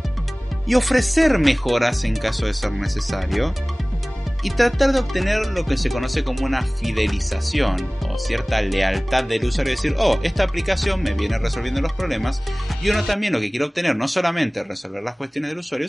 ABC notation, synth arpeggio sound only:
X:1
M:4/4
L:1/16
Q:"Swing 16ths" 1/4=128
K:Gm
V:1 name="Synth arpeggio sound"
d z G z G z d z G z G z d z G z | G z d z G z G z d z G z G z d z | G z G z d z G z G z D G D G d z | G z G z d z G z G z d z G z G z |
d z G z G z d z G z G z d z G z | G z d z G z G z d z G z G z d z | G z G z d z G z G z G z g z F z |]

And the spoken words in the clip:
y ofrecer mejoras en caso de ser necesario, y tratar de obtener lo que se conoce como una fidelización o cierta lealtad del usuario, decir, oh, esta aplicación me viene resolviendo los problemas y uno también lo que quiere obtener no solamente es resolver las cuestiones del usuario,